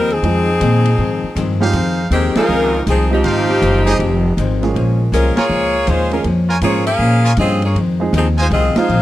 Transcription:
Already playing: D#2 F2 D#3 G3 G#3 C4 D#4 A#4
0.10 F3 C4 D#4 G#4, ride
0.23 F2 D#3 F3 G#3 C4 D#4 G#4, ride
0.61 F2 A#2 D#3 G#3 C4, hi-hat pedal, ride
0.85 ride
0.98 F2 G#2 D#3 G#3 C4
1.23 muted upright bass stroke
1.36 F2 G2 D#3 G#3 C4, hi-hat pedal, ride
1.60 F3 G#3 C4 D#4 G4 G#4 C5 F5, snare
1.73 F2 D#3 G#3 C4, ride
2.11 D#2 F2 D#3 G#3 C4 G4, hi-hat pedal, ride
2.35 F3 G#3 C4 D#4 F4 G#4 A#4 C5 F5, muted upright bass stroke, snare, ride
2.48 C#2 F2 D#3 G#3 C4
2.86 C2 F2 D#3 G#3 C4 G#4, hi-hat pedal, ride
2.90 F3 C4 D#4
3.10 F3 G#3 C4 D#4 F4 G4
3.24 G#1 F2 D#3 G#3 C4 D#4 F4 C5 F5, ride
3.48 snare
3.61 F#1 F2 D#3 G#3 C4, hi-hat pedal, ride
3.86 F3 G#3 C4 D#4 G#4 C5 D#5, ride
3.99 F1 F2 D#3 G#3 C4, ride
4.37 G#1 F2 D#3 G#3 C4, hi-hat pedal, ride
4.62 F3 G#3 A#3 C#4 G#4, snare, ride
4.74 A#1 A#2 F3 G#3 C#4, ride
5.12 C2 A#2 F3 G#3 C#4 F4 A#4, hi-hat pedal, ride
5.36 A#3 F4 G#4 A#4 C#5 G#5, muted upright bass stroke, snare, ride
5.49 C#2 A#2 F3 G#3 C#4
5.87 D#2 A#2 F3 G#3 C#4 F4 C5, hi-hat pedal, ride
6.11 F3 G#3 A#3 C#4 F4 G#4 A#4, ride
6.24 F2 A#2 F3 G#3 C#4, ride
6.49 F4 A#4 C#5 G#5
6.61 G#2 A#2 F3 G#3 A#3 C#4 F4 G#4 C#5, hi-hat pedal, ride
6.86 C#4 G#4 A#4 F5, ride
6.99 A#2 F3 G#3 C#4
7.25 F4 A#4 C#5 G#5
7.37 G2 A#2 F3 G#3 C4 C#4 F4 G#4 D#5, hi-hat pedal, ride
7.62 A#3 F4 G#4 C#5, ride
7.75 F2 D#3 G#3 C4, ride
8.00 F3 G#3 C4 D#4 G#4
8.13 D#2 F2 D#3 G#3 C4, hi-hat pedal, ride
8.18 F3 C4 D#4 G#4
8.38 G#3 D#4 F4 C5 D#5 G#5, ride
8.51 C2 F2 D#3 G#3 C4 F4 G#4 D#5, ride
8.55 C4
8.75 F3 G#3 C4 D#4 F4 G#4 C5 F5, muted upright bass stroke, snare, ride
8.89 A#1 F2 D#3 G#3 C4, hi-hat pedal

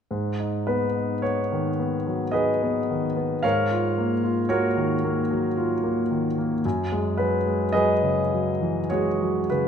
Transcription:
0.11 G#2
0.40 D#4
0.67 B3 B4
0.96 D#4
1.22 B3 C#5
1.52 D#3
1.80 B3
2.07 F#3
2.31 D#4 G#4 B4 D#5
2.62 B3
2.90 D#3
3.16 B3
3.43 G#2 A#4 C#5 F5
3.71 F4
3.98 A#3
4.24 F4
4.49 A#3 F#4 A#4 C#5
4.77 D#3
5.04 A#3
5.31 F#3
5.57 F4
5.83 A#3
6.11 D#3
6.38 A#3
6.65 F#2
6.92 G#3
7.17 F#3 B4
7.47 G#3
7.72 F#3 G#4 B4 D#5
8.03 C#3
8.32 F#3
8.61 E3
8.89 G#3 F#4 G#4 C#5
9.21 F#3
9.50 C#3 B4

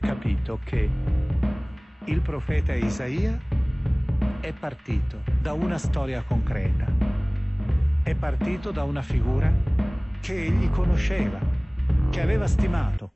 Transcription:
0.03 snare, hi-hat pedal, ride
0.26 kick
0.38 ride
0.62 ride
0.73 F1, kick, ride
1.07 kick, ride
1.30 kick, ride
1.43 snare, hi-hat pedal, ride
1.77 ride
2.02 snare
2.11 kick, ride
2.47 D#2, kick, ride
2.71 snare
2.82 snare, hi-hat pedal, ride
3.16 kick, ride
3.41 ride
3.52 F1, kick, ride
3.86 kick, ride
4.09 kick
4.22 snare, hi-hat pedal, ride
4.57 ride
4.79 ride
4.90 kick, ride
5.26 kick, ride
5.50 snare, ride
5.61 snare, hi-hat pedal, ride
5.84 kick, snare
5.96 ride
6.20 ride
6.31 F1, kick, ride
6.65 kick, ride
6.88 G1, kick, ride
7.01 snare, hi-hat pedal, ride
7.36 ride
7.60 snare
7.69 D2, kick, ride
8.05 C2, kick, ride
8.29 ride
8.40 A1, snare, hi-hat pedal, ride
8.65 snare
8.75 D2, ride
8.99 ride
9.10 G1, kick, ride
9.44 kick, ride
9.67 G1, kick, ride
9.79 snare, hi-hat pedal, ride
10.14 ride
10.38 snare
10.48 F#1, kick, ride
10.84 G#1, kick, ride
11.08 ride
11.19 snare, hi-hat pedal, ride
11.42 kick, snare
11.54 ride
11.78 C2, ride
11.89 F1, kick, ride
12.23 kick, ride
12.46 G1, kick, ride
12.59 snare, hi-hat pedal, ride
12.94 ride

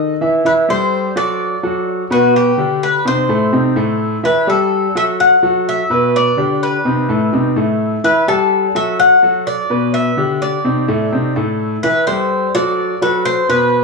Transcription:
Already playing: D#3 D#4 A4 D#5
0.21 E3 E4 E5
0.45 E3 E4 B4 E5
0.69 G3 G4 A4 C5
1.16 F#3 F#4 A4 D5
1.63 F#3 F#4 A4
2.11 B2 B3 F#4 B4
2.36 G4
2.58 D3 D4 G4
2.83 B4
3.05 C3 C4 D#4 C5
3.29 A2 A3 A4
3.52 C3 C4 D#4
3.76 A2 A3 A4
4.23 E3 E4 B4 E5
4.47 G3 G4 A4
4.95 F#3 F#4 A4 E5
5.20 F#5
5.43 F#3 F#4 A4
5.69 E5
5.90 B2 B3 B4
6.16 D5
6.37 D3 D4 G4
6.63 B4
6.85 C3 C4 D#4
7.09 A2 A3 A4
7.33 C3 C4 D#4
7.56 A2 A3 A4
8.04 E3 E4 B4 E5
8.28 G3 G4 A4
8.75 F#3 F#4 A4 E5
9.00 F#5
9.23 F#3 F#4 A4
9.47 D5
9.70 B2 B3 B4
9.94 E5
10.17 D3 D4 G4
10.42 D5
10.64 C3 C4 D#4
10.88 A2 A3 A4
11.12 C3 C4 D#4
11.36 A2 A3 A4
11.83 E3 E4 B4 E5
12.07 G3 G4 A4 C5
12.55 F#3 F#4 A4 D5
13.02 F#3 F#4 A4 B4
13.25 C5
13.49 B2 B3 B4

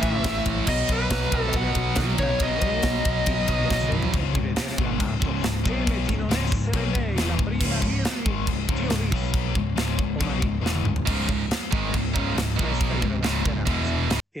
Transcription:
Already playing: A2 E3 A3 E5
0.03 A1 A2 E3 A3, kick, ride
0.24 A1 A2 E3 A3, kick, snare, ride
0.45 A1, kick, ride
0.67 B1 B2 F#3 D#5, kick, crash
0.71 B3
0.89 B1 B4, kick, ride
1.10 B1, kick, snare, ride
1.32 B1 B2 F#3 B3, kick, ride
1.41 A4
1.53 B1 F#5, kick, ride
1.75 B1 B2 F#3 B3, kick, ride
1.96 B1 B2 F#3, kick, snare, ride
2.00 B3
2.18 B1 C#5, kick, ride
2.40 B1 B2 F#3 B3 D#5, kick, ride
2.61 B1, kick, ride
2.83 B1, kick, snare, ride
3.04 B1 B2 F#3 B3, kick, ride
3.26 B1, kick, ride
3.48 B1 B2 F#3 B3, kick, ride
3.69 B1 B2 F#3 B3, kick, snare
3.81 high tom
3.90 B1, mid tom
4.02 floor tom
4.12 C#1 C#2 G#2 C#3, kick, china
4.34 C#1 C#2 G#2, kick
4.56 snare, china
4.78 G#1 G#2 D#3 G#3, kick
5.00 C#1 C#2 G#2, kick, china
5.20 C#1 C#2 G#2 C#3, kick
5.42 C#1 C#2 G#2, snare, china
5.63 B1 B2 F#3 B3, kick
5.87 kick, china
6.07 C#1 C#2 G#2, kick
6.28 C#1 C#2 G#2 C#3, snare, china
6.51 C#1 C#2 G#2, kick
6.73 B1 B2 F#3 B3, kick, china
6.95 C#1 C#2 G#2, kick
7.15 E1 E2 B2, snare, china
7.19 E3
7.38 C#1 C#2 G#2, kick
7.61 C#1 C#2 G#2 C#3, kick, crash, china
7.82 C#1 C#2 G#2, kick
8.05 snare, china
8.25 G#1 G#2 D#3 G#3, kick
8.47 C#1 C#2 G#2, kick, china
8.67 C#1 C#2 G#2 C#3, kick
8.90 C#1 C#2 G#2, snare, china
9.12 B1 B2 F#3 B3, kick
9.34 kick, china
9.55 C#1 C#2 G#2, kick
9.76 C#1 C#2 G#2 C#3, snare, china
9.97 C#1 C#2 G#2, kick
10.20 B1 B2 F#3 B3, kick, china
10.41 C#1 C#2 G#2, kick
10.61 E1 E2 B2 E3
10.66 snare
10.75 high tom
10.84 C#1 C#2 G#2, mid tom
10.96 floor tom
11.06 C#1 C#2 G#2 C#3, kick, china, crash
11.28 C#1 C#2 G#2, kick
11.51 snare, china
11.72 G#1 G#2 D#3 G#3, kick
11.93 C#1 C#2 G#2, kick, china
12.15 C#1 C#2 G#2 C#3, kick
12.36 C#1 C#2 G#2, snare, china
12.58 B1 B2 F#3 B3, kick
12.81 kick, china
13.02 C#1 C#2 G#2, kick
13.22 C#1 C#2 G#2 C#3, snare, china
13.45 C#1 C#2 G#2, kick
13.66 E1 E2 B2 E3, kick, china
14.09 C#1 C#2 G#2 C#3, snare, china

